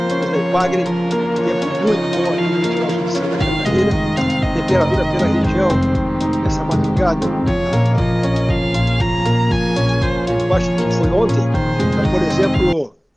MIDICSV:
0, 0, Header, 1, 7, 480
1, 0, Start_track
1, 0, Key_signature, -4, "minor"
1, 0, Tempo, 508475
1, 1296, Time_signature, 4, 2, 24, 8
1, 12021, End_track
2, 0, Start_track
2, 0, Title_t, "Violin"
2, 0, Program_c, 0, 40
2, 0, Note_on_c, 0, 72, 101
2, 319, Note_on_c, 0, 73, 96
2, 333, Note_off_c, 0, 72, 0
2, 803, Note_on_c, 0, 70, 95
2, 817, Note_off_c, 0, 73, 0
2, 1282, Note_on_c, 0, 73, 99
2, 1296, Note_off_c, 0, 70, 0
2, 1762, Note_off_c, 0, 73, 0
2, 1768, Note_on_c, 0, 75, 97
2, 2248, Note_on_c, 0, 77, 88
2, 2262, Note_off_c, 0, 75, 0
2, 2732, Note_off_c, 0, 77, 0
2, 3215, Note_on_c, 0, 77, 118
2, 3447, Note_on_c, 0, 75, 105
2, 3461, Note_off_c, 0, 77, 0
2, 3931, Note_on_c, 0, 77, 103
2, 3945, Note_off_c, 0, 75, 0
2, 4173, Note_on_c, 0, 75, 99
2, 4187, Note_off_c, 0, 77, 0
2, 5143, Note_on_c, 0, 72, 85
2, 5157, Note_off_c, 0, 75, 0
2, 5619, Note_off_c, 0, 72, 0
2, 7054, Note_on_c, 0, 73, 103
2, 7501, Note_off_c, 0, 73, 0
2, 7536, Note_on_c, 0, 75, 93
2, 8026, Note_on_c, 0, 77, 102
2, 8040, Note_off_c, 0, 75, 0
2, 8503, Note_on_c, 0, 82, 117
2, 8517, Note_off_c, 0, 77, 0
2, 8980, Note_on_c, 0, 80, 114
2, 8994, Note_off_c, 0, 82, 0
2, 9460, Note_on_c, 0, 72, 100
2, 9474, Note_off_c, 0, 80, 0
2, 9691, Note_on_c, 0, 73, 93
2, 9705, Note_off_c, 0, 72, 0
2, 10653, Note_off_c, 0, 73, 0
2, 10886, Note_on_c, 0, 72, 99
2, 11368, Note_on_c, 0, 75, 99
2, 11382, Note_off_c, 0, 72, 0
2, 11845, Note_on_c, 0, 77, 98
2, 11859, Note_off_c, 0, 75, 0
2, 12021, Note_off_c, 0, 77, 0
2, 12021, End_track
3, 0, Start_track
3, 0, Title_t, "String section"
3, 0, Program_c, 1, 48
3, 0, Note_on_c, 1, 49, 75
3, 0, Note_on_c, 1, 56, 56
3, 0, Note_on_c, 1, 58, 61
3, 0, Note_on_c, 1, 65, 74
3, 1255, Note_off_c, 1, 58, 0
3, 1296, Note_on_c, 1, 73, 69
3, 3177, Note_off_c, 1, 49, 0
3, 3177, Note_off_c, 1, 65, 0
3, 3178, Note_off_c, 1, 56, 0
3, 3197, Note_off_c, 1, 73, 0
3, 3224, Note_on_c, 1, 56, 65
3, 3226, Note_on_c, 1, 51, 76
3, 3226, Note_on_c, 1, 60, 67
3, 3228, Note_on_c, 1, 65, 79
3, 5123, Note_off_c, 1, 65, 0
3, 5145, Note_on_c, 1, 67, 80
3, 7022, Note_off_c, 1, 56, 0
3, 7023, Note_off_c, 1, 51, 0
3, 7023, Note_off_c, 1, 60, 0
3, 7041, Note_off_c, 1, 67, 0
3, 7059, Note_on_c, 1, 68, 81
3, 7060, Note_on_c, 1, 53, 74
3, 7060, Note_on_c, 1, 61, 75
3, 7061, Note_on_c, 1, 58, 69
3, 10860, Note_off_c, 1, 61, 0
3, 10861, Note_off_c, 1, 58, 0
3, 10896, Note_on_c, 1, 60, 66
3, 10899, Note_on_c, 1, 63, 64
3, 12021, Note_off_c, 1, 53, 0
3, 12021, Note_off_c, 1, 60, 0
3, 12021, Note_off_c, 1, 63, 0
3, 12021, Note_off_c, 1, 68, 0
3, 12021, End_track
4, 0, Start_track
4, 0, Title_t, "Felt piano"
4, 0, Program_c, 2, 0
4, 0, Control_c, 2, 64, 127
4, 0, Note_on_c, 2, 53, 95
4, 0, Note_on_c, 2, 58, 107
4, 99, Note_on_c, 2, 61, 95
4, 234, Note_off_c, 2, 61, 0
4, 339, Note_off_c, 2, 53, 0
4, 339, Note_on_c, 2, 53, 73
4, 565, Note_off_c, 2, 53, 0
4, 574, Note_on_c, 2, 65, 75
4, 803, Note_off_c, 2, 65, 0
4, 815, Note_on_c, 2, 53, 77
4, 952, Note_off_c, 2, 53, 0
4, 1057, Note_off_c, 2, 58, 0
4, 1057, Note_on_c, 2, 58, 95
4, 1284, Note_off_c, 2, 58, 0
4, 1296, Note_on_c, 2, 53, 73
4, 1524, Note_off_c, 2, 53, 0
4, 1532, Note_on_c, 2, 61, 110
4, 1762, Note_off_c, 2, 61, 0
4, 1770, Note_on_c, 2, 53, 78
4, 2001, Note_off_c, 2, 53, 0
4, 2013, Note_on_c, 2, 65, 77
4, 2242, Note_off_c, 2, 65, 0
4, 2247, Note_on_c, 2, 53, 82
4, 2479, Note_off_c, 2, 53, 0
4, 2489, Note_on_c, 2, 58, 74
4, 2720, Note_off_c, 2, 58, 0
4, 2731, Note_on_c, 2, 53, 75
4, 2870, Note_off_c, 2, 53, 0
4, 2973, Note_on_c, 2, 61, 84
4, 3202, Note_off_c, 2, 61, 0
4, 3219, Note_on_c, 2, 51, 96
4, 3227, Control_c, 2, 64, 0
4, 3354, Note_off_c, 2, 51, 0
4, 3419, Control_c, 2, 64, 127
4, 3458, Note_on_c, 2, 56, 108
4, 3685, Note_off_c, 2, 56, 0
4, 3701, Note_on_c, 2, 51, 99
4, 3926, Note_off_c, 2, 51, 0
4, 3940, Note_on_c, 2, 60, 106
4, 4075, Note_off_c, 2, 60, 0
4, 4179, Note_on_c, 2, 51, 77
4, 4405, Note_off_c, 2, 51, 0
4, 4422, Note_on_c, 2, 63, 74
4, 4647, Note_off_c, 2, 63, 0
4, 4661, Note_on_c, 2, 51, 71
4, 4795, Note_off_c, 2, 51, 0
4, 4901, Note_on_c, 2, 56, 103
4, 5126, Note_off_c, 2, 56, 0
4, 5141, Note_on_c, 2, 51, 77
4, 5366, Note_off_c, 2, 51, 0
4, 5382, Note_on_c, 2, 60, 110
4, 5607, Note_off_c, 2, 60, 0
4, 5624, Note_on_c, 2, 51, 72
4, 5848, Note_off_c, 2, 51, 0
4, 5863, Note_on_c, 2, 63, 79
4, 6087, Note_off_c, 2, 63, 0
4, 6101, Note_on_c, 2, 51, 83
4, 6326, Note_off_c, 2, 51, 0
4, 6341, Note_on_c, 2, 56, 72
4, 6566, Note_off_c, 2, 56, 0
4, 6577, Note_on_c, 2, 51, 80
4, 6713, Note_off_c, 2, 51, 0
4, 6812, Note_on_c, 2, 60, 74
4, 7042, Note_off_c, 2, 60, 0
4, 7054, Note_on_c, 2, 53, 92
4, 7068, Control_c, 2, 64, 0
4, 7192, Note_off_c, 2, 53, 0
4, 7220, Control_c, 2, 64, 127
4, 7294, Note_on_c, 2, 58, 104
4, 7523, Note_off_c, 2, 58, 0
4, 7536, Note_on_c, 2, 53, 107
4, 7764, Note_off_c, 2, 53, 0
4, 7771, Note_on_c, 2, 61, 98
4, 7910, Note_off_c, 2, 61, 0
4, 8017, Note_on_c, 2, 53, 83
4, 8244, Note_off_c, 2, 53, 0
4, 8252, Note_on_c, 2, 65, 74
4, 8482, Note_off_c, 2, 65, 0
4, 8492, Note_on_c, 2, 53, 76
4, 8630, Note_off_c, 2, 53, 0
4, 8730, Note_on_c, 2, 58, 105
4, 8961, Note_off_c, 2, 58, 0
4, 8974, Note_on_c, 2, 53, 83
4, 9203, Note_off_c, 2, 53, 0
4, 9212, Note_on_c, 2, 61, 110
4, 9442, Note_off_c, 2, 61, 0
4, 9452, Note_on_c, 2, 53, 79
4, 9682, Note_off_c, 2, 53, 0
4, 9695, Note_on_c, 2, 65, 76
4, 9923, Note_off_c, 2, 65, 0
4, 9930, Note_on_c, 2, 53, 79
4, 10161, Note_off_c, 2, 53, 0
4, 10176, Note_on_c, 2, 58, 74
4, 10404, Note_off_c, 2, 58, 0
4, 10414, Note_on_c, 2, 53, 77
4, 10552, Note_off_c, 2, 53, 0
4, 10653, Note_on_c, 2, 61, 73
4, 10882, Note_off_c, 2, 61, 0
4, 10894, Note_on_c, 2, 51, 93
4, 10907, Control_c, 2, 64, 0
4, 11031, Note_off_c, 2, 51, 0
4, 11097, Control_c, 2, 64, 127
4, 11132, Note_on_c, 2, 56, 102
4, 11362, Note_off_c, 2, 56, 0
4, 11370, Note_on_c, 2, 51, 102
4, 11601, Note_off_c, 2, 51, 0
4, 11611, Note_on_c, 2, 60, 99
4, 11750, Note_off_c, 2, 60, 0
4, 11850, Note_on_c, 2, 51, 80
4, 12021, Note_off_c, 2, 51, 0
4, 12021, End_track
5, 0, Start_track
5, 0, Title_t, "Double bass section"
5, 0, Program_c, 3, 48
5, 92, Note_on_c, 3, 34, 75
5, 265, Note_off_c, 3, 34, 0
5, 572, Note_on_c, 3, 34, 96
5, 745, Note_off_c, 3, 34, 0
5, 1051, Note_on_c, 3, 32, 92
5, 1224, Note_off_c, 3, 32, 0
5, 1531, Note_on_c, 3, 34, 95
5, 1704, Note_off_c, 3, 34, 0
5, 2011, Note_on_c, 3, 34, 74
5, 2184, Note_off_c, 3, 34, 0
5, 2493, Note_on_c, 3, 34, 101
5, 2665, Note_off_c, 3, 34, 0
5, 2971, Note_on_c, 3, 32, 96
5, 3144, Note_off_c, 3, 32, 0
5, 3454, Note_on_c, 3, 29, 100
5, 3626, Note_off_c, 3, 29, 0
5, 3933, Note_on_c, 3, 29, 73
5, 4105, Note_off_c, 3, 29, 0
5, 4417, Note_on_c, 3, 29, 100
5, 4587, Note_off_c, 3, 29, 0
5, 4900, Note_on_c, 3, 41, 104
5, 5069, Note_off_c, 3, 41, 0
5, 5380, Note_on_c, 3, 29, 97
5, 5549, Note_off_c, 3, 29, 0
5, 5856, Note_on_c, 3, 29, 78
5, 6027, Note_off_c, 3, 29, 0
5, 6334, Note_on_c, 3, 29, 104
5, 6506, Note_off_c, 3, 29, 0
5, 6812, Note_on_c, 3, 41, 105
5, 6985, Note_off_c, 3, 41, 0
5, 7295, Note_on_c, 3, 34, 107
5, 7466, Note_off_c, 3, 34, 0
5, 7775, Note_on_c, 3, 34, 81
5, 7946, Note_off_c, 3, 34, 0
5, 8251, Note_on_c, 3, 34, 98
5, 8424, Note_off_c, 3, 34, 0
5, 8733, Note_on_c, 3, 46, 106
5, 8905, Note_off_c, 3, 46, 0
5, 9214, Note_on_c, 3, 34, 99
5, 9386, Note_off_c, 3, 34, 0
5, 9693, Note_on_c, 3, 34, 70
5, 9865, Note_off_c, 3, 34, 0
5, 10175, Note_on_c, 3, 34, 101
5, 10346, Note_off_c, 3, 34, 0
5, 10654, Note_on_c, 3, 46, 97
5, 10826, Note_off_c, 3, 46, 0
5, 11132, Note_on_c, 3, 29, 97
5, 11305, Note_off_c, 3, 29, 0
5, 11614, Note_on_c, 3, 29, 75
5, 11785, Note_off_c, 3, 29, 0
5, 12021, End_track
6, 0, Start_track
6, 0, Title_t, "Riser"
6, 0, Program_c, 4, 103
6, 0, Note_on_c, 4, 60, 67
6, 3213, Note_off_c, 4, 60, 0
6, 12021, End_track
7, 0, Start_track
7, 0, Title_t, "Drums"
7, 91, Note_on_c, 9, 42, 59
7, 185, Note_off_c, 9, 42, 0
7, 212, Note_on_c, 9, 42, 39
7, 307, Note_off_c, 9, 42, 0
7, 571, Note_on_c, 9, 42, 64
7, 665, Note_off_c, 9, 42, 0
7, 693, Note_on_c, 9, 42, 29
7, 787, Note_off_c, 9, 42, 0
7, 811, Note_on_c, 9, 42, 45
7, 905, Note_off_c, 9, 42, 0
7, 1048, Note_on_c, 9, 42, 65
7, 1143, Note_off_c, 9, 42, 0
7, 1289, Note_on_c, 9, 42, 41
7, 1383, Note_off_c, 9, 42, 0
7, 1529, Note_on_c, 9, 42, 60
7, 1624, Note_off_c, 9, 42, 0
7, 1651, Note_on_c, 9, 42, 30
7, 1746, Note_off_c, 9, 42, 0
7, 1769, Note_on_c, 9, 42, 45
7, 1863, Note_off_c, 9, 42, 0
7, 2010, Note_on_c, 9, 42, 63
7, 2105, Note_off_c, 9, 42, 0
7, 2128, Note_on_c, 9, 42, 44
7, 2222, Note_off_c, 9, 42, 0
7, 2490, Note_on_c, 9, 42, 69
7, 2584, Note_off_c, 9, 42, 0
7, 2611, Note_on_c, 9, 42, 29
7, 2706, Note_off_c, 9, 42, 0
7, 2731, Note_on_c, 9, 42, 44
7, 2825, Note_off_c, 9, 42, 0
7, 2972, Note_on_c, 9, 42, 68
7, 3067, Note_off_c, 9, 42, 0
7, 3215, Note_on_c, 9, 42, 36
7, 3216, Note_on_c, 9, 36, 100
7, 3309, Note_off_c, 9, 42, 0
7, 3310, Note_off_c, 9, 36, 0
7, 3455, Note_on_c, 9, 42, 59
7, 3549, Note_off_c, 9, 42, 0
7, 3573, Note_on_c, 9, 42, 30
7, 3668, Note_off_c, 9, 42, 0
7, 3694, Note_on_c, 9, 42, 39
7, 3696, Note_on_c, 9, 36, 101
7, 3789, Note_off_c, 9, 42, 0
7, 3791, Note_off_c, 9, 36, 0
7, 3938, Note_on_c, 9, 42, 59
7, 4032, Note_off_c, 9, 42, 0
7, 4058, Note_on_c, 9, 42, 42
7, 4152, Note_off_c, 9, 42, 0
7, 4178, Note_on_c, 9, 36, 107
7, 4272, Note_off_c, 9, 36, 0
7, 4419, Note_on_c, 9, 42, 69
7, 4513, Note_off_c, 9, 42, 0
7, 4540, Note_on_c, 9, 42, 28
7, 4634, Note_off_c, 9, 42, 0
7, 4658, Note_on_c, 9, 36, 106
7, 4661, Note_on_c, 9, 42, 44
7, 4753, Note_off_c, 9, 36, 0
7, 4756, Note_off_c, 9, 42, 0
7, 4900, Note_on_c, 9, 42, 62
7, 4994, Note_off_c, 9, 42, 0
7, 5139, Note_on_c, 9, 36, 98
7, 5140, Note_on_c, 9, 42, 41
7, 5233, Note_off_c, 9, 36, 0
7, 5235, Note_off_c, 9, 42, 0
7, 5381, Note_on_c, 9, 42, 60
7, 5475, Note_off_c, 9, 42, 0
7, 5501, Note_on_c, 9, 42, 33
7, 5596, Note_off_c, 9, 42, 0
7, 5618, Note_on_c, 9, 36, 104
7, 5620, Note_on_c, 9, 42, 40
7, 5712, Note_off_c, 9, 36, 0
7, 5714, Note_off_c, 9, 42, 0
7, 5860, Note_on_c, 9, 42, 62
7, 5954, Note_off_c, 9, 42, 0
7, 5978, Note_on_c, 9, 42, 43
7, 6073, Note_off_c, 9, 42, 0
7, 6096, Note_on_c, 9, 36, 112
7, 6190, Note_off_c, 9, 36, 0
7, 6337, Note_on_c, 9, 42, 71
7, 6431, Note_off_c, 9, 42, 0
7, 6458, Note_on_c, 9, 42, 29
7, 6552, Note_off_c, 9, 42, 0
7, 6575, Note_on_c, 9, 36, 104
7, 6578, Note_on_c, 9, 42, 45
7, 6670, Note_off_c, 9, 36, 0
7, 6672, Note_off_c, 9, 42, 0
7, 6815, Note_on_c, 9, 42, 62
7, 6909, Note_off_c, 9, 42, 0
7, 7054, Note_on_c, 9, 36, 107
7, 7057, Note_on_c, 9, 42, 41
7, 7149, Note_off_c, 9, 36, 0
7, 7151, Note_off_c, 9, 42, 0
7, 7296, Note_on_c, 9, 42, 63
7, 7390, Note_off_c, 9, 42, 0
7, 7417, Note_on_c, 9, 42, 30
7, 7511, Note_off_c, 9, 42, 0
7, 7533, Note_on_c, 9, 36, 110
7, 7535, Note_on_c, 9, 42, 44
7, 7627, Note_off_c, 9, 36, 0
7, 7630, Note_off_c, 9, 42, 0
7, 7774, Note_on_c, 9, 42, 66
7, 7868, Note_off_c, 9, 42, 0
7, 7894, Note_on_c, 9, 42, 44
7, 7988, Note_off_c, 9, 42, 0
7, 8013, Note_on_c, 9, 36, 112
7, 8107, Note_off_c, 9, 36, 0
7, 8252, Note_on_c, 9, 42, 67
7, 8347, Note_off_c, 9, 42, 0
7, 8374, Note_on_c, 9, 42, 30
7, 8469, Note_off_c, 9, 42, 0
7, 8493, Note_on_c, 9, 36, 115
7, 8496, Note_on_c, 9, 42, 44
7, 8588, Note_off_c, 9, 36, 0
7, 8590, Note_off_c, 9, 42, 0
7, 8734, Note_on_c, 9, 42, 68
7, 8829, Note_off_c, 9, 42, 0
7, 8973, Note_on_c, 9, 36, 112
7, 8976, Note_on_c, 9, 42, 40
7, 9067, Note_off_c, 9, 36, 0
7, 9071, Note_off_c, 9, 42, 0
7, 9215, Note_on_c, 9, 42, 64
7, 9309, Note_off_c, 9, 42, 0
7, 9335, Note_on_c, 9, 42, 30
7, 9429, Note_off_c, 9, 42, 0
7, 9453, Note_on_c, 9, 36, 109
7, 9457, Note_on_c, 9, 42, 44
7, 9548, Note_off_c, 9, 36, 0
7, 9551, Note_off_c, 9, 42, 0
7, 9698, Note_on_c, 9, 42, 59
7, 9792, Note_off_c, 9, 42, 0
7, 9815, Note_on_c, 9, 42, 42
7, 9910, Note_off_c, 9, 42, 0
7, 9934, Note_on_c, 9, 36, 107
7, 10028, Note_off_c, 9, 36, 0
7, 10179, Note_on_c, 9, 42, 69
7, 10274, Note_off_c, 9, 42, 0
7, 10298, Note_on_c, 9, 42, 27
7, 10392, Note_off_c, 9, 42, 0
7, 10415, Note_on_c, 9, 36, 110
7, 10419, Note_on_c, 9, 42, 44
7, 10510, Note_off_c, 9, 36, 0
7, 10514, Note_off_c, 9, 42, 0
7, 10659, Note_on_c, 9, 42, 63
7, 10753, Note_off_c, 9, 42, 0
7, 10895, Note_on_c, 9, 36, 106
7, 10901, Note_on_c, 9, 42, 38
7, 10990, Note_off_c, 9, 36, 0
7, 10995, Note_off_c, 9, 42, 0
7, 11136, Note_on_c, 9, 42, 60
7, 11231, Note_off_c, 9, 42, 0
7, 11256, Note_on_c, 9, 42, 29
7, 11351, Note_off_c, 9, 42, 0
7, 11375, Note_on_c, 9, 42, 39
7, 11376, Note_on_c, 9, 36, 109
7, 11469, Note_off_c, 9, 42, 0
7, 11470, Note_off_c, 9, 36, 0
7, 11615, Note_on_c, 9, 42, 62
7, 11710, Note_off_c, 9, 42, 0
7, 11735, Note_on_c, 9, 42, 42
7, 11830, Note_off_c, 9, 42, 0
7, 11855, Note_on_c, 9, 36, 108
7, 11949, Note_off_c, 9, 36, 0
7, 12021, End_track
0, 0, End_of_file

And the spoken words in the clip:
da Ipagre, tempo muito bom aqui no litoral sul de Santa Catarina. Temperatura pela região, essa madrugada, abaixo do que foi ontem. Então, por exemplo,